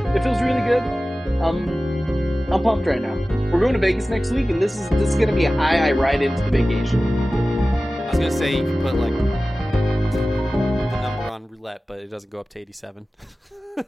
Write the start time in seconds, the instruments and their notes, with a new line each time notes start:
0.04 upright bass A#1, tine electric piano A#2 C4 G#4 A#4 C5, tonewheel organ A#3 C#4 G#4 C5, tenor saxophone F4
0.09 tine electric piano C#4
0.43 upright bass G#1, tine electric piano C#4 G#4 A#4 C5
0.50 tine electric piano C#5
0.84 upright bass F2, tine electric piano C#4 G#4 A#4 D5
0.91 tine electric piano D#5
1.12 tonewheel organ G#5
1.25 upright bass C2, tine electric piano C#4 G#4 A#4 C5, tonewheel organ F5
1.53 upright bass C#2, tonewheel organ C#5
1.67 upright bass D#2, tine electric piano D#3 C#4 F4 G4 C5, tonewheel organ F#3 C#4 F4 C5
1.72 tonewheel organ G3
2.07 upright bass C2, tine electric piano C#4 F4 G4 C5
2.47 upright bass C#2, tine electric piano C#4 F4 F#4 C5
2.53 tine electric piano G4
2.75 upright bass F2
2.89 upright bass G2, tine electric piano C#4 F4 G4 C5
3.16 upright bass G1
3.29 upright bass G#1, tine electric piano G#2 A#3 F#4 G#4 A#4, tonewheel organ G#3 C4 F#4 A#4
3.34 tine electric piano C4
3.69 upright bass A#1, tine electric piano C4 F#4 G#4 A#4
4.10 upright bass F#1, tine electric piano C4 F#4 G#4 A#4
4.36 upright bass G#1, tonewheel organ G#5
4.51 upright bass A#1, tine electric piano D#4 C5, tonewheel organ F5
4.77 tine electric piano C5 G#5, tonewheel organ D#5
4.91 upright bass C#2, tine electric piano C#3 C#4 D#4 F4 G#4 C5, tonewheel organ G#3 C#4 D#4 F4 C5
5.31 upright bass C2, tine electric piano C#4 D#4 F4 G#4 C5
5.71 upright bass C#2, tine electric piano C#4 D#4 F4 G#4 C5
5.98 upright bass D#2, tine electric piano C5 G#5
6.12 upright bass F2, tine electric piano G#4 F5
6.37 upright bass G#1, tine electric piano D#4 C5
6.52 upright bass A#1, tine electric piano A#2 A#3 C#4 F4 G#4 A#4, tonewheel organ G#3 A#3 D4 F4 A4
6.57 tine electric piano D4, tonewheel organ A#4
6.92 upright bass C2, tine electric piano A#3 D4 F4 G#4 A4
6.98 tine electric piano A#4
7.18 tine electric piano A#5
7.31 upright bass A#1, tine electric piano A#3 D4 F4 G#4 A4 G#5
7.38 tine electric piano A#4
7.58 upright bass C2, tonewheel organ D5, tine electric piano G#5
7.72 upright bass D2, tine electric piano D4 A#4 F5, tonewheel organ A#4 D5 F5
7.98 tine electric piano G#4 D5 F5, tonewheel organ A#4 G#5
8.12 upright bass D#2, tine electric piano D#3 C#4 D#4 F4 G4 C5, tonewheel organ F#3 C#4 D#4 F4 C5
8.18 tonewheel organ G3
8.52 upright bass F2, tine electric piano C#4 D#4 F4 G4 C5
8.91 upright bass C#2, tine electric piano C#4 D#4 F4 G4 A#4
9.18 upright bass C2, tine electric piano G4 D#5
9.33 upright bass A#1, tine electric piano F5, tonewheel organ G5 A#5
9.59 upright bass G#1, tine electric piano A#4 G5, tonewheel organ D#5 G5
9.73 upright bass G#1, tine electric piano G#2 C4 D#4 F#4 G#4 C5, tonewheel organ G#3 C4 D#4 F#4 A#4
9.78 tonewheel organ C5
10.13 upright bass A#1, tine electric piano C4 D#4 F#4 G#4 C5
10.38 tine electric piano A#5
10.53 upright bass C2, tine electric piano C4 D#4 F#4 G#4 D5 G#5
10.59 tine electric piano D#5
10.79 upright bass A#1, tonewheel organ G#5 C6
10.92 upright bass G#1, tine electric piano D#5 F#5 C6, tonewheel organ F5 G#5
11.18 tine electric piano C5 F5 G#5, tonewheel organ D#5 F#5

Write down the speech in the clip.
It feels really good. Um, I'm pumped right now. We're going to Vegas next week, and this is this is going to be a high I ride into the vacation. I was gonna say you could put like the number on roulette, but it doesn't go up to 87.